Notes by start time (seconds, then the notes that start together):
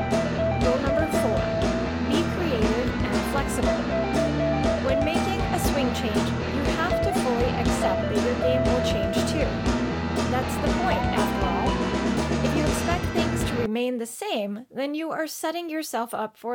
Already playing: E4 G4 B4
0.01 G5
0.11 E1 E2 B2 E3 E5, snare, tambourine, crash
0.25 D5
0.36 E1 E2 B2 E5
0.51 G5
0.60 E1 E2 B2 E3 E4 G4 D5, kick, snare, crash
0.64 E5
0.77 D5
0.87 E5, muted fingered electric bass stroke, muted distorted electric guitar stroke, kick
0.99 G5, kick
1.11 E1 E2 B2 E5, snare, tambourine, crash
1.37 A1 A2 E3 A3, kick
1.61 B1 B2 F#3 B3, kick, snare, crash
1.86 E2 E3 B3 E4
2.12 E1 E2 B2, snare, tambourine, crash
2.36 E1 E2 B2 E3
2.62 B1 B2 F#3 B3 F#4 B4, kick, snare, crash
2.88 kick
3.00 kick
3.11 C2 C3 G3 C4 G4 C5, snare, tambourine, crash
3.38 kick
3.62 B1 B2 F#3 B3 E4 G4 B4, kick, snare, crash
3.66 E5
3.79 D5
3.88 C2 C3 G3 C4 E5
4.04 G5
4.12 D2 D3 A3 D4 A4 D5 E5, snare, tambourine, crash
4.28 D5
4.40 E5
4.53 G5
4.63 E1 E2 B2 E3 G4 B4 E5, kick, snare, crash
4.78 D5
4.89 E5, muted fingered electric bass stroke, muted distorted electric guitar stroke, kick
5.01 G5, kick
5.14 E1 E2 B2 G5, snare, tambourine, crash
5.39 A1 A2 E3 A3, kick
5.64 B1 B2 F#3 B3, kick, snare, crash
5.88 E2 E3 B3 E4
6.14 E1 E2 B2, snare, tambourine, crash
6.39 E1 E2 B2 E3
6.65 F#1 F#2 C#3 F#3, kick, snare, crash
6.90 E5, muted fingered electric bass stroke, muted distorted electric guitar stroke, kick
7.03 G5, kick
7.14 G1 G2 D3 G3, snare, tambourine, crash
7.40 E1 E2 B2 E3, kick
7.65 C2 C3 G3 C4, kick, snare, crash
7.82 E5
7.90 E1 E2 B2
8.03 D5
8.15 E1 E2 B2 E3, snare, tambourine, crash
8.41 E1 E2 B2 E5
8.64 E1 E2 B2 E3 G4 B4 E5, kick, snare, crash
8.90 muted distorted electric guitar stroke, muted fingered electric bass stroke, kick
9.03 kick
9.15 E1 E2 B2, snare, tambourine, crash
9.39 A1 A2 E3 A3, kick
9.65 B1 B2 F#3 B3, kick, snare, crash
9.90 E2 E3 B3 E4
10.16 E1 E2 B2, snare, tambourine, crash
10.41 E1 E2 B2 E3
10.65 B1 B2 F#3 B3 F#4 B4 F#5, kick, snare, crash
10.91 F#5 B5, kick
11.04 kick
11.17 C2 C3 G3 C4 G4 C5 G5 B5, snare, tambourine, crash
11.42 G5 B5, kick
11.65 B1 B2 F#3 B3 G4 B4 E5 B5, kick, snare
11.80 snare
11.92 C2 C3 G3 C4, snare
12.05 snare
12.17 D2 D3 A3 D4 A4 D5, snare, tambourine
12.31 snare
12.44 snare
12.56 snare
12.65 E1 E2 B2 E3 G4 B4 E5, kick, snare, crash
12.91 muted fingered electric bass stroke, muted distorted electric guitar stroke, kick
13.04 kick
13.16 E1 E2 B2, snare, crash
13.41 A1 A2 E3 A3, kick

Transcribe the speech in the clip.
Rule number four be creative and flexible. When making a swing change, you have to fully accept that your game will change too. That's the point, after all. If you expect things to remain the same, then you are setting yourself up for